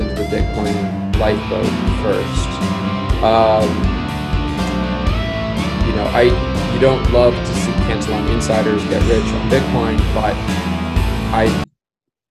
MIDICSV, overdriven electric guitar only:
0, 0, Header, 1, 2, 480
1, 0, Start_track
1, 0, Key_signature, 0, "minor"
1, 0, Tempo, 491400
1, 1113, Time_signature, 4, 2, 24, 8
1, 11369, End_track
2, 0, Start_track
2, 0, Title_t, "Overdriven electric guitar"
2, 0, Program_c, 0, 29
2, 1112, Note_on_c, 0, 45, 91
2, 1113, Note_on_c, 0, 52, 82
2, 1117, Note_on_c, 0, 57, 88
2, 1345, Note_off_c, 0, 45, 0
2, 1355, Note_off_c, 0, 52, 0
2, 1357, Note_on_c, 0, 45, 69
2, 1359, Note_off_c, 0, 57, 0
2, 1367, Note_on_c, 0, 52, 72
2, 1370, Note_on_c, 0, 57, 73
2, 1586, Note_off_c, 0, 45, 0
2, 1590, Note_off_c, 0, 57, 0
2, 1592, Note_off_c, 0, 52, 0
2, 1597, Note_on_c, 0, 45, 76
2, 1602, Note_on_c, 0, 57, 81
2, 1604, Note_on_c, 0, 52, 85
2, 1821, Note_off_c, 0, 45, 0
2, 1823, Note_off_c, 0, 57, 0
2, 1824, Note_off_c, 0, 52, 0
2, 1837, Note_on_c, 0, 48, 88
2, 1840, Note_on_c, 0, 55, 86
2, 1844, Note_on_c, 0, 60, 100
2, 2063, Note_off_c, 0, 48, 0
2, 2069, Note_off_c, 0, 60, 0
2, 2070, Note_off_c, 0, 55, 0
2, 2075, Note_on_c, 0, 48, 94
2, 2081, Note_on_c, 0, 60, 98
2, 2082, Note_on_c, 0, 55, 89
2, 2316, Note_off_c, 0, 48, 0
2, 2321, Note_off_c, 0, 55, 0
2, 2322, Note_off_c, 0, 60, 0
2, 2328, Note_on_c, 0, 48, 77
2, 2333, Note_on_c, 0, 55, 89
2, 2334, Note_on_c, 0, 60, 81
2, 2537, Note_off_c, 0, 48, 0
2, 2547, Note_off_c, 0, 55, 0
2, 2548, Note_on_c, 0, 48, 64
2, 2550, Note_off_c, 0, 60, 0
2, 2558, Note_on_c, 0, 55, 79
2, 2562, Note_on_c, 0, 60, 75
2, 2781, Note_off_c, 0, 48, 0
2, 2787, Note_off_c, 0, 60, 0
2, 2788, Note_off_c, 0, 55, 0
2, 2793, Note_on_c, 0, 48, 64
2, 2799, Note_on_c, 0, 60, 77
2, 2800, Note_on_c, 0, 55, 72
2, 3019, Note_off_c, 0, 48, 0
2, 3022, Note_off_c, 0, 60, 0
2, 3023, Note_off_c, 0, 55, 0
2, 3039, Note_on_c, 0, 41, 81
2, 3043, Note_on_c, 0, 48, 94
2, 3044, Note_on_c, 0, 53, 102
2, 3271, Note_off_c, 0, 41, 0
2, 3277, Note_off_c, 0, 48, 0
2, 3281, Note_off_c, 0, 53, 0
2, 3283, Note_on_c, 0, 41, 73
2, 3288, Note_on_c, 0, 48, 76
2, 3293, Note_on_c, 0, 53, 78
2, 3500, Note_off_c, 0, 41, 0
2, 3507, Note_off_c, 0, 48, 0
2, 3510, Note_off_c, 0, 53, 0
2, 3512, Note_on_c, 0, 41, 81
2, 3519, Note_on_c, 0, 48, 78
2, 3521, Note_on_c, 0, 53, 83
2, 3739, Note_off_c, 0, 41, 0
2, 3743, Note_off_c, 0, 48, 0
2, 3744, Note_off_c, 0, 53, 0
2, 3751, Note_on_c, 0, 50, 84
2, 3756, Note_on_c, 0, 57, 93
2, 3762, Note_on_c, 0, 62, 102
2, 3977, Note_off_c, 0, 50, 0
2, 3984, Note_off_c, 0, 57, 0
2, 3988, Note_off_c, 0, 62, 0
2, 3989, Note_on_c, 0, 50, 97
2, 3996, Note_on_c, 0, 57, 104
2, 3999, Note_on_c, 0, 62, 106
2, 4222, Note_off_c, 0, 50, 0
2, 4227, Note_off_c, 0, 57, 0
2, 4231, Note_off_c, 0, 62, 0
2, 4233, Note_on_c, 0, 50, 82
2, 4239, Note_on_c, 0, 57, 83
2, 4243, Note_on_c, 0, 62, 95
2, 4465, Note_off_c, 0, 50, 0
2, 4469, Note_off_c, 0, 57, 0
2, 4471, Note_off_c, 0, 62, 0
2, 4477, Note_on_c, 0, 50, 81
2, 4481, Note_on_c, 0, 57, 77
2, 4483, Note_on_c, 0, 62, 76
2, 4706, Note_off_c, 0, 50, 0
2, 4713, Note_off_c, 0, 57, 0
2, 4718, Note_on_c, 0, 50, 71
2, 4720, Note_off_c, 0, 62, 0
2, 4725, Note_on_c, 0, 57, 80
2, 4732, Note_on_c, 0, 62, 78
2, 4943, Note_off_c, 0, 50, 0
2, 4947, Note_off_c, 0, 57, 0
2, 4950, Note_off_c, 0, 62, 0
2, 4970, Note_on_c, 0, 45, 79
2, 4975, Note_on_c, 0, 52, 94
2, 4981, Note_on_c, 0, 57, 94
2, 5188, Note_off_c, 0, 45, 0
2, 5193, Note_off_c, 0, 52, 0
2, 5198, Note_off_c, 0, 57, 0
2, 5200, Note_on_c, 0, 45, 69
2, 5205, Note_on_c, 0, 52, 80
2, 5210, Note_on_c, 0, 57, 85
2, 5439, Note_off_c, 0, 45, 0
2, 5442, Note_off_c, 0, 52, 0
2, 5451, Note_on_c, 0, 45, 80
2, 5452, Note_off_c, 0, 57, 0
2, 5454, Note_on_c, 0, 52, 80
2, 5463, Note_on_c, 0, 57, 85
2, 5670, Note_off_c, 0, 45, 0
2, 5672, Note_off_c, 0, 52, 0
2, 5676, Note_off_c, 0, 57, 0
2, 5690, Note_on_c, 0, 48, 85
2, 5693, Note_on_c, 0, 55, 90
2, 5695, Note_on_c, 0, 60, 84
2, 5921, Note_off_c, 0, 48, 0
2, 5924, Note_off_c, 0, 55, 0
2, 5931, Note_off_c, 0, 60, 0
2, 5932, Note_on_c, 0, 48, 88
2, 5936, Note_on_c, 0, 55, 89
2, 5943, Note_on_c, 0, 60, 101
2, 6169, Note_off_c, 0, 48, 0
2, 6171, Note_off_c, 0, 55, 0
2, 6177, Note_off_c, 0, 60, 0
2, 6181, Note_on_c, 0, 48, 80
2, 6183, Note_on_c, 0, 55, 88
2, 6189, Note_on_c, 0, 60, 87
2, 6406, Note_off_c, 0, 48, 0
2, 6409, Note_off_c, 0, 55, 0
2, 6416, Note_off_c, 0, 60, 0
2, 6418, Note_on_c, 0, 48, 69
2, 6421, Note_on_c, 0, 55, 69
2, 6428, Note_on_c, 0, 60, 84
2, 6645, Note_off_c, 0, 48, 0
2, 6645, Note_off_c, 0, 55, 0
2, 6652, Note_off_c, 0, 60, 0
2, 6656, Note_on_c, 0, 48, 76
2, 6657, Note_on_c, 0, 55, 81
2, 6664, Note_on_c, 0, 60, 74
2, 6873, Note_off_c, 0, 48, 0
2, 6874, Note_off_c, 0, 55, 0
2, 6877, Note_off_c, 0, 60, 0
2, 6898, Note_on_c, 0, 41, 89
2, 6906, Note_on_c, 0, 48, 93
2, 6909, Note_on_c, 0, 53, 92
2, 7116, Note_off_c, 0, 41, 0
2, 7128, Note_off_c, 0, 48, 0
2, 7128, Note_off_c, 0, 53, 0
2, 7128, Note_on_c, 0, 41, 78
2, 7139, Note_on_c, 0, 53, 82
2, 7140, Note_on_c, 0, 48, 75
2, 7358, Note_off_c, 0, 41, 0
2, 7364, Note_off_c, 0, 48, 0
2, 7369, Note_off_c, 0, 53, 0
2, 7369, Note_on_c, 0, 41, 82
2, 7375, Note_on_c, 0, 48, 85
2, 7381, Note_on_c, 0, 53, 82
2, 7590, Note_off_c, 0, 41, 0
2, 7593, Note_off_c, 0, 48, 0
2, 7596, Note_off_c, 0, 53, 0
2, 7623, Note_on_c, 0, 50, 88
2, 7626, Note_on_c, 0, 57, 86
2, 7626, Note_on_c, 0, 62, 95
2, 7841, Note_off_c, 0, 50, 0
2, 7849, Note_off_c, 0, 62, 0
2, 7850, Note_off_c, 0, 57, 0
2, 7853, Note_on_c, 0, 50, 89
2, 7861, Note_on_c, 0, 57, 88
2, 7861, Note_on_c, 0, 62, 95
2, 8080, Note_off_c, 0, 50, 0
2, 8084, Note_off_c, 0, 57, 0
2, 8085, Note_off_c, 0, 62, 0
2, 8092, Note_on_c, 0, 50, 74
2, 8095, Note_on_c, 0, 57, 80
2, 8096, Note_on_c, 0, 62, 88
2, 8321, Note_off_c, 0, 50, 0
2, 8326, Note_off_c, 0, 57, 0
2, 8333, Note_on_c, 0, 50, 64
2, 8334, Note_off_c, 0, 62, 0
2, 8337, Note_on_c, 0, 57, 78
2, 8346, Note_on_c, 0, 62, 77
2, 8558, Note_off_c, 0, 50, 0
2, 8565, Note_off_c, 0, 57, 0
2, 8570, Note_on_c, 0, 50, 72
2, 8574, Note_off_c, 0, 62, 0
2, 8577, Note_on_c, 0, 57, 80
2, 8586, Note_on_c, 0, 62, 69
2, 8790, Note_off_c, 0, 50, 0
2, 8793, Note_off_c, 0, 57, 0
2, 8798, Note_off_c, 0, 62, 0
2, 8812, Note_on_c, 0, 45, 97
2, 8816, Note_on_c, 0, 52, 95
2, 8825, Note_on_c, 0, 57, 100
2, 9275, Note_off_c, 0, 57, 0
2, 9277, Note_off_c, 0, 45, 0
2, 9280, Note_off_c, 0, 52, 0
2, 9282, Note_on_c, 0, 50, 97
2, 9287, Note_on_c, 0, 57, 102
2, 9289, Note_on_c, 0, 62, 98
2, 9752, Note_off_c, 0, 50, 0
2, 9754, Note_off_c, 0, 57, 0
2, 9756, Note_off_c, 0, 62, 0
2, 9759, Note_on_c, 0, 52, 106
2, 9760, Note_on_c, 0, 45, 87
2, 9768, Note_on_c, 0, 57, 104
2, 10223, Note_off_c, 0, 52, 0
2, 10231, Note_off_c, 0, 45, 0
2, 10234, Note_off_c, 0, 57, 0
2, 10235, Note_on_c, 0, 52, 88
2, 10236, Note_on_c, 0, 59, 93
2, 10240, Note_on_c, 0, 64, 88
2, 10700, Note_off_c, 0, 52, 0
2, 10707, Note_off_c, 0, 59, 0
2, 10707, Note_on_c, 0, 45, 89
2, 10709, Note_off_c, 0, 64, 0
2, 10711, Note_on_c, 0, 52, 100
2, 10722, Note_on_c, 0, 57, 112
2, 11182, Note_off_c, 0, 45, 0
2, 11184, Note_off_c, 0, 52, 0
2, 11186, Note_off_c, 0, 57, 0
2, 11188, Note_on_c, 0, 50, 98
2, 11198, Note_on_c, 0, 57, 107
2, 11200, Note_on_c, 0, 62, 108
2, 11369, Note_off_c, 0, 50, 0
2, 11369, Note_off_c, 0, 57, 0
2, 11369, Note_off_c, 0, 62, 0
2, 11369, End_track
0, 0, End_of_file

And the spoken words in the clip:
into the bitcoin lifeboat first. Mm. um, you know i you don't love to see cantillon insiders get rich on bitcoin but i